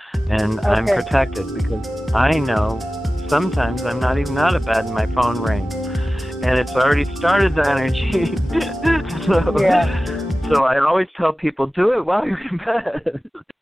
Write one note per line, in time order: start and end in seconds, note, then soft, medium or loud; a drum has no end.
0.14 7.84 G2 medium
0.14 7.85 F3 medium
0.14 7.85 C4 medium
0.14 0.25 G4 medium
0.14 7.85 A4 medium
0.14 7.85 E6 medium
0.14 kick loud
0.14 shaker soft
0.27 kick medium
0.38 0.50 G4 medium
0.38 shaker medium
0.51 0.62 G4 medium
0.51 shaker soft
0.63 kick loud
0.63 shaker soft
0.75 0.81 G5 medium
0.75 shaker soft
0.86 0.93 F5 medium
0.86 shaker medium
1.00 shaker soft
1.11 1.18 F4 medium
1.11 kick loud
1.11 shaker soft
1.35 1.47 D4 medium
1.35 shaker medium
1.48 1.59 G4 medium
1.48 shaker soft
1.59 kick loud
1.59 shaker soft
1.72 1.78 G5 medium
1.84 1.90 C5 medium
1.84 shaker medium
1.97 shaker soft
2.08 2.19 G4 medium
2.08 kick loud
2.08 shaker medium
2.21 kick medium
2.32 2.43 G4 medium
2.32 shaker medium
2.45 2.56 G4 medium
2.45 shaker soft
2.56 kick loud
2.56 shaker medium
2.69 2.75 G5 medium
2.69 shaker soft
2.80 2.87 F5 medium
2.80 shaker medium
2.93 shaker soft
3.05 3.12 F4 medium
3.05 kick loud
3.05 shaker medium
3.17 shaker soft
3.29 3.41 D4 medium
3.29 shaker medium
3.42 3.53 G4 medium
3.42 shaker soft
3.53 kick loud
3.53 shaker medium
3.66 3.72 G5 medium
3.77 3.84 C5 medium
3.77 shaker medium
3.90 shaker soft
4.01 4.13 G4 loud
4.01 kick loud
4.01 shaker soft
4.14 kick medium
4.26 4.37 G4 medium
4.26 shaker medium
4.38 4.49 G4 medium
4.38 shaker soft
4.50 kick loud
4.50 shaker medium
4.62 4.69 G5 medium
4.62 shaker soft
4.74 4.81 F5 medium
4.74 shaker medium
4.87 shaker soft
4.98 5.05 F4 medium
4.98 kick loud
4.98 shaker medium
5.22 5.34 D4 medium
5.22 shaker medium
5.35 5.46 G4 medium
5.35 shaker soft
5.47 kick loud
5.47 shaker medium
5.59 5.66 G5 medium
5.71 5.78 C5 medium
5.71 shaker medium
5.83 shaker soft
5.95 6.06 G4 medium
5.95 kick loud
5.95 shaker soft
6.08 kick medium
6.19 6.30 G4 medium
6.19 shaker medium
6.31 6.43 G4 medium
6.31 shaker soft
6.43 kick loud
6.43 shaker medium
6.56 6.62 G5 medium
6.56 shaker soft
6.67 6.74 F5 medium
6.67 shaker medium
6.80 shaker soft
6.92 6.99 F4 medium
6.92 kick loud
6.92 shaker medium
7.04 shaker soft
7.16 7.28 D4 medium
7.16 shaker medium
7.29 7.40 G4 medium
7.29 shaker soft
7.40 kick loud
7.40 shaker medium
7.52 7.59 G5 medium
7.64 7.71 C5 medium
7.64 shaker medium
7.77 shaker soft
7.88 10.60 F3 medium
7.88 10.60 A#3 medium
7.88 10.60 D4 medium
7.88 8.00 G4 medium
7.88 10.60 G4 medium
7.88 10.60 D5 medium
7.88 kick loud
7.88 low conga medium
7.88 shaker soft
8.01 kick medium
8.12 8.24 A#3 medium
8.12 8.24 D4 medium
8.12 8.24 F4 medium
8.12 8.24 G4 medium
8.12 8.24 A4 medium
8.12 muted conga soft
8.12 high conga medium
8.12 shaker medium
8.25 8.36 G4 medium
8.25 shaker soft
8.36 kick loud
8.36 high conga medium
8.36 low conga medium
8.36 shaker medium
8.49 8.66 A#3 medium
8.49 8.66 D4 medium
8.49 8.66 F4 medium
8.49 8.66 A4 loud
8.49 8.56 G5 medium
8.49 muted conga soft
8.49 shaker soft
8.61 8.68 F5 medium
8.61 shaker medium
8.74 shaker soft
8.85 9.31 A#3 medium
8.85 9.31 D4 medium
8.85 9.31 F4 medium
8.85 8.92 F4 medium
8.85 9.31 A4 loud
8.85 kick loud
8.85 muted conga medium
8.85 high conga medium
8.85 low conga loud
8.85 shaker medium
9.09 9.21 D4 medium
9.09 high conga medium
9.09 shaker medium
9.22 9.33 G4 medium
9.22 muted conga soft
9.22 shaker soft
9.33 9.45 A#3 medium
9.33 9.45 D4 medium
9.33 9.45 F4 medium
9.33 9.45 A4 loud
9.33 kick loud
9.33 shaker soft
9.46 9.52 G5 medium
9.46 high conga medium
9.57 9.64 C5 medium
9.57 muted conga soft
9.57 shaker medium
9.71 10.03 A#3 medium
9.71 10.04 D4 medium
9.71 10.04 F4 medium
9.71 10.04 A4 medium
9.71 shaker soft
9.81 9.93 G4 medium
9.81 kick loud
9.81 low conga medium
9.81 shaker soft
9.95 kick medium
10.06 10.17 A#3 medium
10.06 10.17 D4 medium
10.06 10.17 F4 medium
10.06 10.17 G4 medium
10.06 10.17 A4 medium
10.06 muted conga medium
10.06 high conga medium
10.06 shaker medium
10.19 10.30 G4 medium
10.19 shaker soft
10.30 kick loud
10.30 high conga medium
10.30 shaker soft
10.42 10.60 A#3 medium
10.42 10.60 D4 medium
10.42 10.60 F4 medium
10.42 10.60 A4 loud
10.42 10.49 G5 medium
10.42 muted conga soft
10.42 shaker soft
10.54 10.60 F5 medium
10.54 high conga medium
10.54 shaker medium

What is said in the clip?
and I'm protected because I know sometimes I'm not even out of bed and my phone rings, and it's already started the energy. so Yeah. so I always tell people do it while you're in bed.